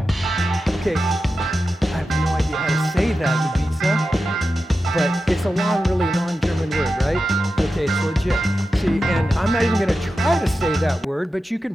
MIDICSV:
0, 0, Header, 1, 5, 480
1, 0, Start_track
1, 0, Key_signature, -1, "major"
1, 0, Tempo, 576369
1, 74, Time_signature, 4, 2, 24, 8
1, 9198, End_track
2, 0, Start_track
2, 0, Title_t, "Clean electric guitar"
2, 0, Program_c, 0, 27
2, 194, Note_on_c, 0, 76, 93
2, 201, Note_on_c, 0, 69, 75
2, 205, Note_on_c, 0, 67, 74
2, 303, Note_off_c, 0, 67, 0
2, 311, Note_off_c, 0, 69, 0
2, 313, Note_on_c, 0, 67, 67
2, 318, Note_off_c, 0, 76, 0
2, 321, Note_on_c, 0, 69, 74
2, 328, Note_on_c, 0, 76, 74
2, 419, Note_off_c, 0, 76, 0
2, 435, Note_off_c, 0, 69, 0
2, 452, Note_off_c, 0, 67, 0
2, 793, Note_on_c, 0, 67, 83
2, 803, Note_on_c, 0, 69, 91
2, 806, Note_on_c, 0, 76, 86
2, 913, Note_off_c, 0, 76, 0
2, 921, Note_off_c, 0, 69, 0
2, 970, Note_off_c, 0, 67, 0
2, 1145, Note_on_c, 0, 76, 97
2, 1158, Note_on_c, 0, 69, 86
2, 1164, Note_on_c, 0, 67, 80
2, 1255, Note_off_c, 0, 67, 0
2, 1261, Note_off_c, 0, 69, 0
2, 1268, Note_off_c, 0, 76, 0
2, 1749, Note_on_c, 0, 67, 89
2, 1755, Note_on_c, 0, 72, 81
2, 1762, Note_on_c, 0, 79, 78
2, 1865, Note_off_c, 0, 79, 0
2, 1872, Note_off_c, 0, 72, 0
2, 1929, Note_off_c, 0, 67, 0
2, 2104, Note_on_c, 0, 77, 93
2, 2113, Note_on_c, 0, 72, 75
2, 2117, Note_on_c, 0, 67, 84
2, 2209, Note_off_c, 0, 67, 0
2, 2219, Note_off_c, 0, 72, 0
2, 2219, Note_on_c, 0, 67, 85
2, 2222, Note_off_c, 0, 77, 0
2, 2229, Note_on_c, 0, 72, 76
2, 2232, Note_on_c, 0, 77, 72
2, 2323, Note_off_c, 0, 77, 0
2, 2336, Note_off_c, 0, 72, 0
2, 2365, Note_off_c, 0, 67, 0
2, 2697, Note_on_c, 0, 67, 94
2, 2710, Note_on_c, 0, 72, 94
2, 2715, Note_on_c, 0, 77, 95
2, 2810, Note_off_c, 0, 77, 0
2, 2822, Note_off_c, 0, 72, 0
2, 2883, Note_off_c, 0, 67, 0
2, 3168, Note_on_c, 0, 67, 84
2, 3182, Note_on_c, 0, 72, 97
2, 3187, Note_on_c, 0, 77, 88
2, 3285, Note_off_c, 0, 77, 0
2, 3292, Note_off_c, 0, 72, 0
2, 3295, Note_on_c, 0, 77, 66
2, 3298, Note_off_c, 0, 67, 0
2, 3302, Note_on_c, 0, 72, 58
2, 3308, Note_on_c, 0, 67, 53
2, 3419, Note_off_c, 0, 67, 0
2, 3424, Note_off_c, 0, 72, 0
2, 3426, Note_off_c, 0, 77, 0
2, 3544, Note_on_c, 0, 77, 81
2, 3551, Note_on_c, 0, 72, 78
2, 3561, Note_on_c, 0, 67, 77
2, 3671, Note_off_c, 0, 67, 0
2, 3679, Note_off_c, 0, 77, 0
2, 3680, Note_off_c, 0, 72, 0
2, 4036, Note_on_c, 0, 76, 76
2, 4047, Note_on_c, 0, 69, 83
2, 4054, Note_on_c, 0, 67, 70
2, 4143, Note_off_c, 0, 67, 0
2, 4152, Note_off_c, 0, 69, 0
2, 4153, Note_on_c, 0, 67, 69
2, 4157, Note_off_c, 0, 76, 0
2, 4162, Note_on_c, 0, 69, 74
2, 4167, Note_on_c, 0, 76, 85
2, 4264, Note_off_c, 0, 76, 0
2, 4273, Note_off_c, 0, 69, 0
2, 4292, Note_off_c, 0, 67, 0
2, 4648, Note_on_c, 0, 67, 86
2, 4651, Note_on_c, 0, 69, 100
2, 4657, Note_on_c, 0, 76, 104
2, 4747, Note_off_c, 0, 76, 0
2, 4762, Note_off_c, 0, 69, 0
2, 4818, Note_off_c, 0, 67, 0
2, 4998, Note_on_c, 0, 76, 79
2, 5005, Note_on_c, 0, 69, 93
2, 5012, Note_on_c, 0, 67, 71
2, 5113, Note_off_c, 0, 67, 0
2, 5118, Note_off_c, 0, 69, 0
2, 5126, Note_off_c, 0, 76, 0
2, 5597, Note_on_c, 0, 67, 84
2, 5601, Note_on_c, 0, 69, 102
2, 5613, Note_on_c, 0, 77, 106
2, 5715, Note_off_c, 0, 77, 0
2, 5716, Note_off_c, 0, 69, 0
2, 5772, Note_off_c, 0, 67, 0
2, 5954, Note_on_c, 0, 77, 100
2, 5966, Note_on_c, 0, 72, 80
2, 5976, Note_on_c, 0, 70, 81
2, 6069, Note_off_c, 0, 70, 0
2, 6077, Note_off_c, 0, 72, 0
2, 6079, Note_on_c, 0, 70, 64
2, 6087, Note_on_c, 0, 72, 71
2, 6088, Note_off_c, 0, 77, 0
2, 6098, Note_on_c, 0, 77, 68
2, 6194, Note_off_c, 0, 77, 0
2, 6203, Note_off_c, 0, 72, 0
2, 6215, Note_off_c, 0, 70, 0
2, 6562, Note_on_c, 0, 70, 85
2, 6572, Note_on_c, 0, 72, 88
2, 6581, Note_on_c, 0, 77, 94
2, 6667, Note_off_c, 0, 77, 0
2, 6678, Note_off_c, 0, 72, 0
2, 6734, Note_off_c, 0, 70, 0
2, 6917, Note_on_c, 0, 77, 88
2, 6923, Note_on_c, 0, 72, 91
2, 6930, Note_on_c, 0, 70, 75
2, 7026, Note_off_c, 0, 70, 0
2, 7035, Note_off_c, 0, 72, 0
2, 7038, Note_off_c, 0, 77, 0
2, 7511, Note_on_c, 0, 70, 91
2, 7513, Note_on_c, 0, 72, 90
2, 7518, Note_on_c, 0, 77, 86
2, 7624, Note_off_c, 0, 77, 0
2, 7629, Note_off_c, 0, 72, 0
2, 7688, Note_off_c, 0, 70, 0
2, 7877, Note_on_c, 0, 76, 83
2, 7884, Note_on_c, 0, 69, 87
2, 7891, Note_on_c, 0, 67, 73
2, 7985, Note_off_c, 0, 67, 0
2, 7994, Note_off_c, 0, 69, 0
2, 7995, Note_on_c, 0, 67, 65
2, 8000, Note_off_c, 0, 76, 0
2, 8004, Note_on_c, 0, 69, 72
2, 8010, Note_on_c, 0, 76, 78
2, 8112, Note_off_c, 0, 76, 0
2, 8121, Note_off_c, 0, 69, 0
2, 8132, Note_off_c, 0, 67, 0
2, 8483, Note_on_c, 0, 67, 81
2, 8489, Note_on_c, 0, 69, 93
2, 8497, Note_on_c, 0, 76, 90
2, 8599, Note_off_c, 0, 76, 0
2, 8608, Note_off_c, 0, 69, 0
2, 8654, Note_off_c, 0, 67, 0
2, 8837, Note_on_c, 0, 76, 98
2, 8848, Note_on_c, 0, 69, 85
2, 8855, Note_on_c, 0, 67, 69
2, 8953, Note_off_c, 0, 67, 0
2, 8960, Note_off_c, 0, 69, 0
2, 8962, Note_off_c, 0, 76, 0
2, 9198, End_track
3, 0, Start_track
3, 0, Title_t, "Fingered electric bass"
3, 0, Program_c, 1, 33
3, 74, Note_on_c, 1, 29, 113
3, 226, Note_off_c, 1, 29, 0
3, 311, Note_on_c, 1, 41, 106
3, 464, Note_off_c, 1, 41, 0
3, 555, Note_on_c, 1, 29, 101
3, 707, Note_off_c, 1, 29, 0
3, 791, Note_on_c, 1, 41, 111
3, 944, Note_off_c, 1, 41, 0
3, 1036, Note_on_c, 1, 29, 108
3, 1187, Note_off_c, 1, 29, 0
3, 1270, Note_on_c, 1, 41, 111
3, 1424, Note_off_c, 1, 41, 0
3, 1516, Note_on_c, 1, 29, 106
3, 1668, Note_off_c, 1, 29, 0
3, 1747, Note_on_c, 1, 39, 99
3, 2054, Note_off_c, 1, 39, 0
3, 2233, Note_on_c, 1, 51, 103
3, 2386, Note_off_c, 1, 51, 0
3, 2476, Note_on_c, 1, 39, 95
3, 2628, Note_off_c, 1, 39, 0
3, 2711, Note_on_c, 1, 51, 114
3, 2865, Note_off_c, 1, 51, 0
3, 2958, Note_on_c, 1, 39, 112
3, 3109, Note_off_c, 1, 39, 0
3, 3190, Note_on_c, 1, 51, 102
3, 3344, Note_off_c, 1, 51, 0
3, 3433, Note_on_c, 1, 43, 93
3, 3586, Note_off_c, 1, 43, 0
3, 3668, Note_on_c, 1, 40, 90
3, 3823, Note_off_c, 1, 40, 0
3, 3919, Note_on_c, 1, 41, 118
3, 4070, Note_off_c, 1, 41, 0
3, 4146, Note_on_c, 1, 53, 95
3, 4301, Note_off_c, 1, 53, 0
3, 4392, Note_on_c, 1, 41, 104
3, 4545, Note_off_c, 1, 41, 0
3, 4626, Note_on_c, 1, 53, 111
3, 4781, Note_off_c, 1, 53, 0
3, 4874, Note_on_c, 1, 41, 90
3, 5027, Note_off_c, 1, 41, 0
3, 5106, Note_on_c, 1, 53, 114
3, 5261, Note_off_c, 1, 53, 0
3, 5350, Note_on_c, 1, 41, 101
3, 5504, Note_off_c, 1, 41, 0
3, 5598, Note_on_c, 1, 30, 87
3, 5749, Note_off_c, 1, 30, 0
3, 5832, Note_on_c, 1, 31, 106
3, 5985, Note_off_c, 1, 31, 0
3, 6074, Note_on_c, 1, 43, 99
3, 6226, Note_off_c, 1, 43, 0
3, 6312, Note_on_c, 1, 31, 112
3, 6465, Note_off_c, 1, 31, 0
3, 6555, Note_on_c, 1, 43, 106
3, 6707, Note_off_c, 1, 43, 0
3, 6794, Note_on_c, 1, 31, 96
3, 6946, Note_off_c, 1, 31, 0
3, 7035, Note_on_c, 1, 43, 110
3, 7187, Note_off_c, 1, 43, 0
3, 7270, Note_on_c, 1, 31, 103
3, 7423, Note_off_c, 1, 31, 0
3, 7517, Note_on_c, 1, 28, 88
3, 7668, Note_off_c, 1, 28, 0
3, 7753, Note_on_c, 1, 29, 119
3, 7905, Note_off_c, 1, 29, 0
3, 7992, Note_on_c, 1, 41, 105
3, 8144, Note_off_c, 1, 41, 0
3, 8235, Note_on_c, 1, 29, 98
3, 8386, Note_off_c, 1, 29, 0
3, 8473, Note_on_c, 1, 41, 120
3, 8624, Note_off_c, 1, 41, 0
3, 8713, Note_on_c, 1, 29, 110
3, 8864, Note_off_c, 1, 29, 0
3, 8952, Note_on_c, 1, 41, 114
3, 9103, Note_off_c, 1, 41, 0
3, 9198, End_track
4, 0, Start_track
4, 0, Title_t, "Muted clean electric guitar strokes"
4, 80, Note_on_c, 9, 29, 40
4, 163, Note_off_c, 9, 29, 0
4, 429, Note_on_c, 9, 29, 48
4, 512, Note_off_c, 9, 29, 0
4, 564, Note_on_c, 9, 29, 41
4, 648, Note_off_c, 9, 29, 0
4, 677, Note_on_c, 9, 29, 40
4, 761, Note_off_c, 9, 29, 0
4, 923, Note_on_c, 9, 29, 54
4, 1006, Note_off_c, 9, 29, 0
4, 1029, Note_on_c, 9, 29, 40
4, 1112, Note_off_c, 9, 29, 0
4, 1265, Note_on_c, 9, 29, 46
4, 1348, Note_off_c, 9, 29, 0
4, 1383, Note_on_c, 9, 29, 55
4, 1466, Note_off_c, 9, 29, 0
4, 1628, Note_on_c, 9, 29, 41
4, 1712, Note_off_c, 9, 29, 0
4, 1868, Note_on_c, 9, 29, 56
4, 1951, Note_off_c, 9, 29, 0
4, 1990, Note_on_c, 9, 29, 38
4, 2073, Note_off_c, 9, 29, 0
4, 2333, Note_on_c, 9, 29, 45
4, 2416, Note_off_c, 9, 29, 0
4, 2464, Note_on_c, 9, 29, 45
4, 2547, Note_off_c, 9, 29, 0
4, 2584, Note_on_c, 9, 29, 60
4, 2667, Note_off_c, 9, 29, 0
4, 2820, Note_on_c, 9, 29, 45
4, 2904, Note_off_c, 9, 29, 0
4, 2934, Note_on_c, 9, 29, 46
4, 3017, Note_off_c, 9, 29, 0
4, 3058, Note_on_c, 9, 29, 41
4, 3141, Note_off_c, 9, 29, 0
4, 3429, Note_on_c, 9, 29, 40
4, 3512, Note_off_c, 9, 29, 0
4, 3681, Note_on_c, 9, 29, 47
4, 3765, Note_off_c, 9, 29, 0
4, 3798, Note_on_c, 9, 29, 47
4, 3881, Note_off_c, 9, 29, 0
4, 3911, Note_on_c, 9, 29, 49
4, 3994, Note_off_c, 9, 29, 0
4, 4274, Note_on_c, 9, 29, 41
4, 4357, Note_off_c, 9, 29, 0
4, 4403, Note_on_c, 9, 29, 43
4, 4486, Note_off_c, 9, 29, 0
4, 4522, Note_on_c, 9, 29, 45
4, 4605, Note_off_c, 9, 29, 0
4, 4757, Note_on_c, 9, 29, 47
4, 4840, Note_off_c, 9, 29, 0
4, 4880, Note_on_c, 9, 29, 51
4, 4963, Note_off_c, 9, 29, 0
4, 5123, Note_on_c, 9, 29, 49
4, 5207, Note_off_c, 9, 29, 0
4, 5253, Note_on_c, 9, 29, 40
4, 5336, Note_off_c, 9, 29, 0
4, 5482, Note_on_c, 9, 29, 44
4, 5566, Note_off_c, 9, 29, 0
4, 5718, Note_on_c, 9, 29, 52
4, 5802, Note_off_c, 9, 29, 0
4, 5843, Note_on_c, 9, 29, 46
4, 5927, Note_off_c, 9, 29, 0
4, 6204, Note_on_c, 9, 29, 40
4, 6287, Note_off_c, 9, 29, 0
4, 6323, Note_on_c, 9, 29, 41
4, 6406, Note_off_c, 9, 29, 0
4, 6444, Note_on_c, 9, 29, 45
4, 6527, Note_off_c, 9, 29, 0
4, 6677, Note_on_c, 9, 29, 43
4, 6760, Note_off_c, 9, 29, 0
4, 6794, Note_on_c, 9, 29, 34
4, 6877, Note_off_c, 9, 29, 0
4, 7036, Note_on_c, 9, 29, 39
4, 7120, Note_off_c, 9, 29, 0
4, 7157, Note_on_c, 9, 29, 50
4, 7240, Note_off_c, 9, 29, 0
4, 7276, Note_on_c, 9, 29, 36
4, 7359, Note_off_c, 9, 29, 0
4, 7392, Note_on_c, 9, 29, 45
4, 7475, Note_off_c, 9, 29, 0
4, 7634, Note_on_c, 9, 29, 58
4, 7717, Note_off_c, 9, 29, 0
4, 7754, Note_on_c, 9, 29, 41
4, 7837, Note_off_c, 9, 29, 0
4, 8122, Note_on_c, 9, 29, 44
4, 8205, Note_off_c, 9, 29, 0
4, 8246, Note_on_c, 9, 29, 37
4, 8329, Note_off_c, 9, 29, 0
4, 8361, Note_on_c, 9, 29, 61
4, 8445, Note_off_c, 9, 29, 0
4, 8609, Note_on_c, 9, 29, 49
4, 8693, Note_off_c, 9, 29, 0
4, 8718, Note_on_c, 9, 29, 43
4, 8802, Note_off_c, 9, 29, 0
4, 8963, Note_on_c, 9, 29, 47
4, 9047, Note_off_c, 9, 29, 0
4, 9087, Note_on_c, 9, 29, 58
4, 9170, Note_off_c, 9, 29, 0
4, 9198, End_track
5, 0, Start_track
5, 0, Title_t, "Drums"
5, 75, Note_on_c, 9, 36, 108
5, 78, Note_on_c, 9, 49, 105
5, 159, Note_off_c, 9, 36, 0
5, 161, Note_off_c, 9, 49, 0
5, 316, Note_on_c, 9, 42, 74
5, 399, Note_off_c, 9, 42, 0
5, 445, Note_on_c, 9, 42, 44
5, 528, Note_off_c, 9, 42, 0
5, 554, Note_on_c, 9, 36, 112
5, 560, Note_on_c, 9, 42, 88
5, 568, Note_on_c, 9, 38, 122
5, 637, Note_off_c, 9, 36, 0
5, 643, Note_off_c, 9, 42, 0
5, 652, Note_off_c, 9, 38, 0
5, 682, Note_on_c, 9, 42, 39
5, 765, Note_off_c, 9, 42, 0
5, 799, Note_on_c, 9, 46, 60
5, 882, Note_off_c, 9, 46, 0
5, 923, Note_on_c, 9, 42, 59
5, 1007, Note_off_c, 9, 42, 0
5, 1036, Note_on_c, 9, 36, 116
5, 1039, Note_on_c, 9, 42, 75
5, 1119, Note_off_c, 9, 36, 0
5, 1122, Note_off_c, 9, 42, 0
5, 1163, Note_on_c, 9, 38, 39
5, 1246, Note_off_c, 9, 38, 0
5, 1275, Note_on_c, 9, 42, 68
5, 1358, Note_off_c, 9, 42, 0
5, 1394, Note_on_c, 9, 42, 42
5, 1477, Note_off_c, 9, 42, 0
5, 1514, Note_on_c, 9, 36, 107
5, 1518, Note_on_c, 9, 42, 74
5, 1525, Note_on_c, 9, 38, 111
5, 1597, Note_off_c, 9, 36, 0
5, 1601, Note_off_c, 9, 42, 0
5, 1608, Note_off_c, 9, 38, 0
5, 1757, Note_on_c, 9, 42, 63
5, 1840, Note_off_c, 9, 42, 0
5, 1881, Note_on_c, 9, 42, 50
5, 1964, Note_off_c, 9, 42, 0
5, 1995, Note_on_c, 9, 36, 127
5, 1995, Note_on_c, 9, 42, 81
5, 2078, Note_off_c, 9, 36, 0
5, 2078, Note_off_c, 9, 42, 0
5, 2237, Note_on_c, 9, 42, 79
5, 2320, Note_off_c, 9, 42, 0
5, 2366, Note_on_c, 9, 42, 48
5, 2449, Note_off_c, 9, 42, 0
5, 2475, Note_on_c, 9, 36, 113
5, 2481, Note_on_c, 9, 42, 84
5, 2490, Note_on_c, 9, 38, 127
5, 2559, Note_off_c, 9, 36, 0
5, 2564, Note_off_c, 9, 42, 0
5, 2573, Note_off_c, 9, 38, 0
5, 2717, Note_on_c, 9, 46, 59
5, 2800, Note_off_c, 9, 46, 0
5, 2844, Note_on_c, 9, 42, 54
5, 2927, Note_off_c, 9, 42, 0
5, 2957, Note_on_c, 9, 42, 70
5, 2958, Note_on_c, 9, 36, 103
5, 3041, Note_off_c, 9, 36, 0
5, 3041, Note_off_c, 9, 42, 0
5, 3194, Note_on_c, 9, 42, 66
5, 3278, Note_off_c, 9, 42, 0
5, 3318, Note_on_c, 9, 42, 44
5, 3401, Note_off_c, 9, 42, 0
5, 3435, Note_on_c, 9, 36, 98
5, 3442, Note_on_c, 9, 42, 73
5, 3449, Note_on_c, 9, 38, 127
5, 3518, Note_off_c, 9, 36, 0
5, 3525, Note_off_c, 9, 42, 0
5, 3532, Note_off_c, 9, 38, 0
5, 3673, Note_on_c, 9, 42, 63
5, 3756, Note_off_c, 9, 42, 0
5, 3796, Note_on_c, 9, 42, 49
5, 3879, Note_off_c, 9, 42, 0
5, 3914, Note_on_c, 9, 42, 83
5, 3915, Note_on_c, 9, 36, 119
5, 3997, Note_off_c, 9, 42, 0
5, 3999, Note_off_c, 9, 36, 0
5, 4035, Note_on_c, 9, 42, 42
5, 4119, Note_off_c, 9, 42, 0
5, 4147, Note_on_c, 9, 42, 78
5, 4230, Note_off_c, 9, 42, 0
5, 4276, Note_on_c, 9, 42, 46
5, 4359, Note_off_c, 9, 42, 0
5, 4393, Note_on_c, 9, 36, 122
5, 4393, Note_on_c, 9, 42, 83
5, 4401, Note_on_c, 9, 38, 127
5, 4476, Note_off_c, 9, 36, 0
5, 4476, Note_off_c, 9, 42, 0
5, 4484, Note_off_c, 9, 38, 0
5, 4631, Note_on_c, 9, 46, 55
5, 4714, Note_off_c, 9, 46, 0
5, 4751, Note_on_c, 9, 42, 57
5, 4834, Note_off_c, 9, 42, 0
5, 4868, Note_on_c, 9, 42, 76
5, 4874, Note_on_c, 9, 36, 118
5, 4952, Note_off_c, 9, 42, 0
5, 4958, Note_off_c, 9, 36, 0
5, 5108, Note_on_c, 9, 42, 68
5, 5191, Note_off_c, 9, 42, 0
5, 5228, Note_on_c, 9, 42, 43
5, 5311, Note_off_c, 9, 42, 0
5, 5352, Note_on_c, 9, 36, 101
5, 5354, Note_on_c, 9, 42, 69
5, 5360, Note_on_c, 9, 38, 111
5, 5436, Note_off_c, 9, 36, 0
5, 5437, Note_off_c, 9, 42, 0
5, 5443, Note_off_c, 9, 38, 0
5, 5469, Note_on_c, 9, 42, 39
5, 5553, Note_off_c, 9, 42, 0
5, 5587, Note_on_c, 9, 42, 55
5, 5671, Note_off_c, 9, 42, 0
5, 5710, Note_on_c, 9, 42, 51
5, 5794, Note_off_c, 9, 42, 0
5, 5830, Note_on_c, 9, 42, 80
5, 5833, Note_on_c, 9, 36, 108
5, 5913, Note_off_c, 9, 42, 0
5, 5916, Note_off_c, 9, 36, 0
5, 6070, Note_on_c, 9, 42, 78
5, 6153, Note_off_c, 9, 42, 0
5, 6194, Note_on_c, 9, 42, 45
5, 6278, Note_off_c, 9, 42, 0
5, 6312, Note_on_c, 9, 36, 120
5, 6314, Note_on_c, 9, 42, 82
5, 6322, Note_on_c, 9, 38, 122
5, 6395, Note_off_c, 9, 36, 0
5, 6397, Note_off_c, 9, 42, 0
5, 6405, Note_off_c, 9, 38, 0
5, 6429, Note_on_c, 9, 42, 35
5, 6513, Note_off_c, 9, 42, 0
5, 6551, Note_on_c, 9, 46, 65
5, 6634, Note_off_c, 9, 46, 0
5, 6672, Note_on_c, 9, 42, 56
5, 6755, Note_off_c, 9, 42, 0
5, 6794, Note_on_c, 9, 42, 68
5, 6795, Note_on_c, 9, 36, 111
5, 6877, Note_off_c, 9, 42, 0
5, 6878, Note_off_c, 9, 36, 0
5, 6912, Note_on_c, 9, 42, 37
5, 6915, Note_on_c, 9, 36, 97
5, 6917, Note_on_c, 9, 38, 39
5, 6995, Note_off_c, 9, 42, 0
5, 6998, Note_off_c, 9, 36, 0
5, 7000, Note_off_c, 9, 38, 0
5, 7025, Note_on_c, 9, 42, 64
5, 7108, Note_off_c, 9, 42, 0
5, 7142, Note_on_c, 9, 42, 44
5, 7225, Note_off_c, 9, 42, 0
5, 7270, Note_on_c, 9, 36, 99
5, 7276, Note_on_c, 9, 38, 57
5, 7354, Note_off_c, 9, 36, 0
5, 7359, Note_off_c, 9, 38, 0
5, 7389, Note_on_c, 9, 48, 77
5, 7472, Note_off_c, 9, 48, 0
5, 7511, Note_on_c, 9, 45, 87
5, 7594, Note_off_c, 9, 45, 0
5, 7628, Note_on_c, 9, 43, 104
5, 7711, Note_off_c, 9, 43, 0
5, 7753, Note_on_c, 9, 36, 112
5, 7753, Note_on_c, 9, 42, 80
5, 7836, Note_off_c, 9, 36, 0
5, 7837, Note_off_c, 9, 42, 0
5, 7878, Note_on_c, 9, 42, 38
5, 7961, Note_off_c, 9, 42, 0
5, 7995, Note_on_c, 9, 42, 74
5, 8079, Note_off_c, 9, 42, 0
5, 8117, Note_on_c, 9, 42, 49
5, 8201, Note_off_c, 9, 42, 0
5, 8233, Note_on_c, 9, 36, 104
5, 8236, Note_on_c, 9, 42, 82
5, 8244, Note_on_c, 9, 38, 127
5, 8316, Note_off_c, 9, 36, 0
5, 8319, Note_off_c, 9, 42, 0
5, 8328, Note_off_c, 9, 38, 0
5, 8473, Note_on_c, 9, 46, 59
5, 8557, Note_off_c, 9, 46, 0
5, 8597, Note_on_c, 9, 42, 59
5, 8680, Note_off_c, 9, 42, 0
5, 8713, Note_on_c, 9, 42, 68
5, 8715, Note_on_c, 9, 36, 108
5, 8796, Note_off_c, 9, 42, 0
5, 8798, Note_off_c, 9, 36, 0
5, 8830, Note_on_c, 9, 42, 36
5, 8913, Note_off_c, 9, 42, 0
5, 8943, Note_on_c, 9, 42, 68
5, 9027, Note_off_c, 9, 42, 0
5, 9070, Note_on_c, 9, 42, 47
5, 9153, Note_off_c, 9, 42, 0
5, 9198, End_track
0, 0, End_of_file